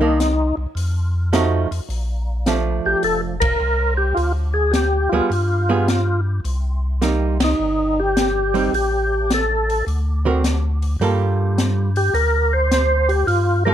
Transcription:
Already playing: tonewheel organ C2 D#4
0.01 hollow-body jazz guitar D#3 A#3 D4
0.20 snare, closed hi-hat
0.57 tonewheel organ C2
0.75 tonewheel organ F2, open hi-hat
1.33 hollow-body jazz guitar F3 A3 D#4 F#4, snare, closed hi-hat
1.71 tonewheel organ F2, open hi-hat
1.89 tonewheel organ A#1, open hi-hat
2.46 hollow-body jazz guitar F3 A3 D4, snare, closed hi-hat
2.86 tonewheel organ A#1 G4
3.03 tonewheel organ F1 A4, open hi-hat
3.40 tonewheel organ A#4, kick, ride
3.60 tonewheel organ C2
3.97 tonewheel organ G4
4.14 tonewheel organ D2 F4, open hi-hat
4.54 tonewheel organ G#4
4.71 tonewheel organ G4, snare, closed hi-hat
5.09 tonewheel organ D2 F4, hollow-body jazz guitar G3 B3
5.14 hollow-body jazz guitar F4 G#4
5.30 tonewheel organ G2, open hi-hat
5.69 hollow-body jazz guitar G3 B3 F4 G#4
5.88 snare, closed hi-hat
6.45 tonewheel organ C2, open hi-hat
7.01 hollow-body jazz guitar G3 A#3 D#4, snare, closed hi-hat
7.40 tonewheel organ D#4, snare, ride
7.59 tonewheel organ G1
8.00 tonewheel organ G4
8.17 snare, closed hi-hat
8.54 hollow-body jazz guitar G3 C4 D#4, open hi-hat
8.73 tonewheel organ A1 G4, open hi-hat
9.30 tonewheel organ A4, snare, closed hi-hat
9.70 open hi-hat
9.87 tonewheel organ D2, open hi-hat
10.25 hollow-body jazz guitar D3 C4 F#4 A#4
10.44 snare, closed hi-hat
10.82 open hi-hat
11.00 tonewheel organ G2, hollow-body jazz guitar G3 A#3 F4 A4, open hi-hat
11.58 snare, closed hi-hat
11.96 tonewheel organ G4, open hi-hat
12.14 tonewheel organ D2 A#4, open hi-hat
12.53 tonewheel organ C5
12.71 snare, closed hi-hat
13.09 tonewheel organ G4, open hi-hat
13.27 tonewheel organ G2 F4, open hi-hat
13.65 hollow-body jazz guitar G3 A#3 F4 A4, tonewheel organ A#4

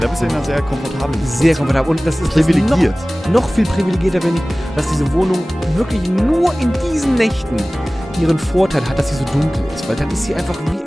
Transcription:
Already playing: fingered electric bass G1, tine electric piano D#3 G3 A#3 C4 G4, analog synth pad C4 C5
0.00 synth arpeggio sound A#4, kick, snare, closed hi-hat, shaker
0.15 synth arpeggio sound A#3, shaker
0.28 tine electric piano D#3 G3 A#3 C4 G4, synth arpeggio sound C4, open hi-hat, shaker
0.44 synth arpeggio sound D#4, closed hi-hat, shaker
0.57 synth arpeggio sound A#3, kick, closed hi-hat, shaker
0.71 synth arpeggio sound C4, snare, shaker
0.84 synth arpeggio sound D#4, open hi-hat, shaker
0.99 fingered electric bass C2, tine electric piano D#3 G3 A#3 C4 G4, synth arpeggio sound G4, closed hi-hat, shaker
1.12 synth arpeggio sound A#4, kick, snare, closed hi-hat, shaker
1.27 fingered electric bass G1, synth arpeggio sound A#3, shaker
1.40 fingered electric bass C2, synth arpeggio sound C4, open hi-hat, shaker
1.56 synth arpeggio sound D#4, closed hi-hat, shaker
1.69 tine electric piano D#3 G3 A#3 C4 G4, synth arpeggio sound A#3, kick, closed hi-hat, shaker
1.84 synth arpeggio sound C4, shaker
1.97 fingered electric bass C2, synth arpeggio sound D#4, open hi-hat, shaker
2.12 synth arpeggio sound G4, closed hi-hat, shaker
2.25 synth arpeggio sound A#4, kick, snare, closed hi-hat, shaker
2.40 tine electric piano D#3 G3 A#3 C4 G4, synth arpeggio sound A#3, shaker
2.53 fingered electric bass D#2, synth arpeggio sound C4, open hi-hat, shaker
2.68 fingered electric bass C2, synth arpeggio sound D#4, closed hi-hat, shaker
2.81 fingered electric bass F2, synth arpeggio sound A3, kick, closed hi-hat, shaker
2.96 synth arpeggio sound C4, shaker
3.09 synth arpeggio sound D#4, open hi-hat, shaker
3.24 fingered electric bass F2, tine electric piano D#3 G3 A3 C4 F4, synth arpeggio sound F4, closed hi-hat, shaker
3.37 synth arpeggio sound G4, kick, snare, closed hi-hat, shaker
3.52 fingered electric bass C2, synth arpeggio sound A3, shaker
3.65 fingered electric bass F2, synth arpeggio sound C4, open hi-hat, shaker
3.80 synth arpeggio sound D#4, closed hi-hat, shaker
3.93 synth arpeggio sound A3, kick, closed hi-hat, shaker
4.08 synth arpeggio sound C4, shaker
4.21 synth arpeggio sound D#4, open hi-hat, shaker
4.36 fingered electric bass C2, synth arpeggio sound F4, closed hi-hat, shaker
4.50 synth arpeggio sound G4, kick, snare, closed hi-hat, shaker
4.64 synth arpeggio sound A3, shaker
4.77 tine electric piano D#3 G3 A#3 D4 F4, synth arpeggio sound C4, open hi-hat, shaker
4.92 synth arpeggio sound D#4, closed hi-hat, shaker
5.06 synth arpeggio sound A#3, kick, closed hi-hat, shaker
5.20 synth arpeggio sound D4, snare, shaker
5.34 synth arpeggio sound D#4, open hi-hat, shaker
5.48 fingered electric bass D#2, tine electric piano D#3 G3 A#3 D4 F4, synth arpeggio sound F4, closed hi-hat, shaker
5.62 synth arpeggio sound G4, kick, snare, closed hi-hat, shaker
5.76 fingered electric bass A#1, synth arpeggio sound A#3, shaker
5.90 fingered electric bass D#2, synth arpeggio sound D4, kick, open hi-hat, shaker
6.05 synth arpeggio sound D#4, closed hi-hat, shaker
6.18 tine electric piano D#3 G3 A#3 D4 F4, synth arpeggio sound A#3, kick, closed hi-hat, shaker
6.33 synth arpeggio sound D4, shaker
6.46 fingered electric bass D#2, synth arpeggio sound D#4, open hi-hat, shaker
6.61 synth arpeggio sound F4, closed hi-hat, shaker
6.74 synth arpeggio sound G4, kick, snare, closed hi-hat, shaker
6.89 synth arpeggio sound A#3, shaker
7.01 fingered electric bass A#1, tine electric piano D#3 G3 A#3 C4 G4, synth arpeggio sound D4, open hi-hat, shaker
7.17 synth arpeggio sound D#4, closed hi-hat, shaker
7.30 fingered electric bass C2, synth arpeggio sound A#3, analog synth pad F4 F5, kick, closed hi-hat, shaker
7.45 synth arpeggio sound C4, shaker
7.58 synth arpeggio sound D#4, open hi-hat, high conga, shaker
7.73 fingered electric bass C2, tine electric piano D#3 G3 A#3 C4 G4, synth arpeggio sound G4, closed hi-hat, muted conga, shaker
7.86 synth arpeggio sound A#4, kick, snare, closed hi-hat, shaker
8.01 fingered electric bass G1, synth arpeggio sound A#3, high conga, shaker
8.14 fingered electric bass C2, synth arpeggio sound C4, open hi-hat, muted conga, shaker
8.29 synth arpeggio sound D#4, closed hi-hat, shaker
8.42 synth arpeggio sound A#3, kick, closed hi-hat, shaker
8.57 synth arpeggio sound C4, high conga, shaker
8.71 synth arpeggio sound D#4, open hi-hat, muted conga, shaker
8.86 fingered electric bass G1, synth arpeggio sound G4, closed hi-hat, shaker
8.98 synth arpeggio sound A#4, kick, snare, closed hi-hat, high conga, shaker
9.13 synth arpeggio sound A#3, muted conga, low conga, shaker
9.26 tine electric piano D#3 G3 A#3 C4 G4, synth arpeggio sound C4, open hi-hat, shaker
9.41 synth arpeggio sound D#4, closed hi-hat, high conga, shaker
9.55 synth arpeggio sound A#3, kick, closed hi-hat, shaker
9.69 synth arpeggio sound C4, snare, muted conga, shaker
9.83 synth arpeggio sound D#4, open hi-hat, high conga, shaker
9.97 fingered electric bass C2, tine electric piano D#3 G3 A#3 C4 G4, synth arpeggio sound G4, closed hi-hat, shaker
10.10 synth arpeggio sound A#4, kick, snare, closed hi-hat, muted conga, shaker
10.25 fingered electric bass G1, synth arpeggio sound A#3, high conga, shaker
10.38 fingered electric bass C2, synth arpeggio sound C4, open hi-hat, shaker
10.53 synth arpeggio sound D#4, closed hi-hat, shaker
10.67 tine electric piano D#3 G3 A#3 C4 G4, synth arpeggio sound A#3, kick, closed hi-hat, muted conga, shaker

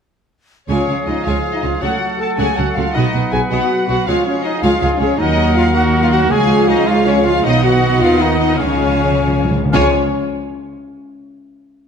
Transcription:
0.68 double bass section C#2, cello section C#3, timpani C#3, trombone section F3 G#3, viola section G#3 F4, clarinet C#4, french horn section C#4, trumpet C#4, oboe G#4, violin section C#5 G#5, flute section F5
0.86 double bass section C#2, cello section C#3, viola section G#3 F4, violin section G#4 F5
1.06 double bass section C#2, cello section C#3, viola section G#3 F4, clarinet D#4, trumpet D#4, french horn section D#4, violin section F4 C#5 D#5
1.25 double bass section C#2, cello section C#3, viola section G#3 F4, french horn section F4, clarinet F4, trumpet F4, violin section C#5 F5 G#5
1.54 clarinet D#4, french horn section D#4, trumpet D#4, violin section D#5
1.62 double bass section C#2, cello section C#3, viola section G#3 F4, clarinet F4, french horn section F4, violin section F4 C#5 F5, trumpet F4
1.81 double bass section C#2, cello section C#3, trombone section F#3 A3, viola section A3 F#4, clarinet F#4, french horn section F#4, trumpet F#4, oboe A4, violin section C#5 F#5
1.85 flute section F#5
2.19 clarinet A4, french horn section A4, trumpet A4, violin section A5
2.37 double bass section C#2, cello section C#3, viola section A3 F#4, clarinet G#4, french horn section G#4, trumpet G#4, violin section C#5 F#5 G#5
2.55 double bass section C#2, cello section C#3, viola section A3 F#4, clarinet F#4, french horn section F#4, trumpet F#4, violin section A4 C#5 F#5
2.75 double bass section C#2, cello section C#3, viola section A3 F#4, french horn section F4, clarinet F4, trumpet F4, violin section F#4 A4 F5
2.93 double bass section B1, cello section B2, trombone section B3, viola section B3 F#4, french horn section D#4, clarinet D#4, trumpet D#4, oboe B4, violin section D#5 F#5
3.13 double bass section B1, cello section B2, viola section B3 F#4, violin section B4 D#5
3.31 double bass section B1, cello section B2, viola section B3 F#4, violin section F#4 B4 G#5, french horn section G#4, clarinet G#4, trumpet G#4
3.50 double bass section B1, cello section B2, viola section B3 F#4, french horn section F#4, clarinet F#4, trumpet F#4, violin section D#5 F#5
3.87 double bass section B1, cello section B2, viola section B3 F#4, clarinet F#4, french horn section F#4, violin section F#4 B4 F#5, trumpet F#4
4.07 double bass section C#2, cello section C#2, trombone section F3 G#3, viola section G#3 G#4, clarinet F4, trumpet F4, french horn section F4, oboe G#4, violin section C#5 F5, flute section F5
4.26 trumpet C#4, clarinet C#4, french horn section C#4, violin section C#5
4.44 clarinet D#4, trumpet D#4, french horn section D#4, violin section D#5
4.63 cello section C#2, double bass section C#2, viola section G#3 G#4, french horn section F4, trumpet F4, clarinet F4, violin section C#5 F5
4.78 cello section C#2, double bass section C#2, viola section G#3 G#4, french horn section F4, clarinet F4, trumpet F4, violin section G#4 C#5 F5
4.96 double bass section C#2, french horn section C#4, violin section F4 G#4 C#5
5.00 cello section C#2, viola section G#3 G#4, clarinet C#4, trumpet C#4
5.17 double bass section D#2, cello section D#2, trombone section F#3 A#3, viola section F#3 D#4, french horn section D#4, clarinet D#4, trumpet D#4, violin section A#4 D#5 F#5, oboe A#4
5.22 flute section F#5
5.54 french horn section F4, clarinet F4, trumpet F4, violin section F5
5.72 trombone section F#3 A#3, viola section D#4, french horn section F#4, clarinet F#4, violin section A#4 F#5
5.76 viola section F#3, trumpet F#4
6.01 clarinet F4, french horn section F4, trumpet F4, violin section F5
6.12 clarinet F#4, french horn section F#4, trumpet F#4, violin section F#5
6.30 double bass section C#2, cello section C#2, trombone section F3 G#3, viola section G#3 F4, french horn section G#4, clarinet G#4, trumpet G#4, violin section C#5 F5 G#5, oboe C#5, flute section F5
6.69 trumpet D#4, clarinet D#4, french horn section D#4, violin section D#5
6.87 trombone section F3 G#3, viola section G#3 F4, trumpet F4, french horn section F4, clarinet F4, violin section C#5 F5
7.04 french horn section C#4, trumpet C#4, clarinet C#4, violin section C#5
7.23 french horn section F4, trumpet F4, clarinet F4, violin section F5
7.43 double bass section B1, cello section B2, trombone section D#3 B3, viola section B3 D#4, clarinet D#4, french horn section D#4, trumpet D#4, oboe D#5, violin section D#5 F#5, flute section F#5
7.62 french horn section F#4, trumpet F#4, clarinet F#4, violin section F#5
7.99 double bass section D#2, cello section D#3, french horn section F4, clarinet F4, trumpet F4, violin section F5
8.19 french horn section D#4, clarinet D#4, trumpet D#4, violin section D#5
8.38 french horn section D#4, clarinet D#4, trumpet D#4, violin section D#5
8.57 double bass section C#2, cello section C#3, trombone section F3 G#3, viola section G#3 F4, french horn section C#4, clarinet C#4, trumpet C#4, violin section C#5 F5, oboe F5, flute section G#5
8.67 timpani C#3
8.74 timpani C#3
8.81 timpani C#3
8.89 timpani C#3
8.96 timpani C#3
9.04 timpani C#3
9.12 timpani C#3
9.28 timpani C#3
9.36 timpani C#3
9.45 timpani C#3
9.51 timpani C#3
9.58 timpani C#3
9.65 timpani C#3
9.72 double bass section C#2, cello section C#3, timpani C#3, trombone section F3 G#3, french horn section C#4, viola section F4 G#4, clarinet C#5, violin section C#5 F5, trumpet C#5, oboe F5, flute section G#5

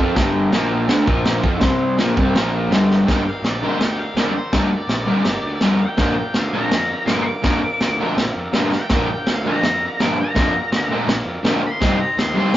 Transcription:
Already playing: overdriven electric guitar F3, transistor combo organ D4 G4 A#4
0.00 picked electric bass F2, overdriven electric guitar C4 F4
0.15 picked electric bass G1, overdriven electric guitar G2 D3 G3, kick, snare, crash
0.48 picked electric bass A#1, overdriven electric guitar A#2, transistor combo organ A#3 F4 A#4
0.52 overdriven electric guitar F3 A#3, snare, crash
0.88 picked electric bass D2, overdriven electric guitar D3 A3 D4, snare, crash
1.04 picked electric bass A#1, overdriven electric guitar A#2 F3 A#3, transistor combo organ A#3 F4 A#4, kick
1.25 snare, crash
1.43 picked electric bass F2, overdriven electric guitar F3 C4 F4, kick
1.58 overdriven electric guitar C3 G3 C4, transistor combo organ C4 G4 C5, snare, crash
1.62 picked electric bass C2, kick
1.98 picked electric bass A#1, overdriven electric guitar A#2 F3 A#3, transistor combo organ D4 G4 A#4, snare, crash
2.16 picked electric bass C2, overdriven electric guitar C3 G3 C4, kick
2.31 picked electric bass A#1, transistor combo organ A#3 F4 A#4
2.35 overdriven electric guitar A#2 F3 A#3, snare, crash
2.68 picked electric bass G1, overdriven electric guitar G2, transistor combo organ D4 G4 A#4
2.72 overdriven electric guitar D3 G3, snare, crash
2.91 snare
3.05 picked electric bass G1, overdriven electric guitar G2 D3 G3 A#3 D4 A#4, transistor combo organ D4 G4, kick, snare
3.09 transistor combo organ A#4, lead electric guitar G5, crash
3.28 lead electric guitar F5
3.42 picked electric bass A#1, lead electric guitar D5, snare, crash
3.62 overdriven electric guitar G2 D3 G3 A#3 D4 A#4, lead electric guitar C5
3.79 picked electric bass D2, lead electric guitar G5, snare, crash
3.99 lead electric guitar F5
4.15 picked electric bass F2, overdriven electric guitar G2 D3 G3 A#3 D4 A#4, lead electric guitar D5, snare, crash
4.35 lead electric guitar C5
4.53 picked electric bass D2, overdriven electric guitar G2 D3 G3 A#3 D4 A#4, lead electric guitar D5, kick, snare, crash
4.88 picked electric bass A#1, snare, crash
5.06 overdriven electric guitar G2 D3 G3 A#3 D4 A#4
5.25 picked electric bass G1, snare, crash
5.44 picked electric bass D2
5.61 picked electric bass F2, overdriven electric guitar G2 D3 G3 A#3, snare, crash
5.65 overdriven electric guitar D4 A#4
5.81 lead electric guitar G5
5.97 picked electric bass A#1, overdriven electric guitar A#2 D3 F3 A#3 D4 A#4, transistor combo organ D4 F4 A#4, kick, snare, crash
6.19 lead electric guitar G5
6.34 picked electric bass D2, lead electric guitar F5, snare, crash
6.53 overdriven electric guitar A#2 D3 F3 A#3 D4 A#4, lead electric guitar A#5
6.71 picked electric bass F2, snare, crash
7.06 picked electric bass G2, overdriven electric guitar A#2 D3 F3 A#3 D4 A#4, lead electric guitar D6, snare, crash
7.22 lead electric guitar D6
7.43 picked electric bass F2, overdriven electric guitar A#2 D3 F3 A#3 D4 A#4, kick, snare, crash
7.81 picked electric bass D2, snare, crash
8.00 overdriven electric guitar A#2 D3 F3 A#3 D4 A#4
8.17 picked electric bass A#1, snare, crash
8.36 picked electric bass F2
8.52 picked electric bass G2, overdriven electric guitar A#2 D3 F3 A#3 D4 A#4, snare, crash
8.72 lead electric guitar G5, snare
8.89 picked electric bass A#1, overdriven electric guitar A#2 D3 F3 A#3 D4, transistor combo organ D4 F4, kick, snare, crash
8.94 transistor combo organ A#4, overdriven electric guitar A#4
9.11 lead electric guitar G5
9.27 picked electric bass D2, snare, crash
9.32 lead electric guitar F5
9.45 overdriven electric guitar A#2 D3 F3 A#3 D4 A#4, lead electric guitar A#5
9.63 picked electric bass F2, snare, crash
10.00 picked electric bass G2, overdriven electric guitar A#2 D3 F3 A#3 D4 A#4, lead electric guitar D6, snare, crash
10.21 lead electric guitar A#5
10.35 picked electric bass F2, overdriven electric guitar A#2 D3 F3 A#3 D4 A#4, kick, snare, crash
10.72 picked electric bass D2, snare, crash
10.90 overdriven electric guitar A#2 D3 F3 A#3 D4 A#4
11.07 picked electric bass A#1, snare, crash
11.25 picked electric bass F2
11.42 picked electric bass D2, overdriven electric guitar A#2 D3 F3 A#3, snare, crash
11.46 overdriven electric guitar D4 A#4
11.67 lead electric guitar C6
11.78 picked electric bass C2, overdriven electric guitar C3 G3 C4 D#4, transistor combo organ D#4 G4 C5, kick, snare, crash
11.83 overdriven electric guitar G4
12.00 lead electric guitar A#5
12.17 picked electric bass D#2, lead electric guitar C6, snare, crash
12.34 overdriven electric guitar C3 G3 C4 D#4 G4, lead electric guitar C6
12.53 picked electric bass G2

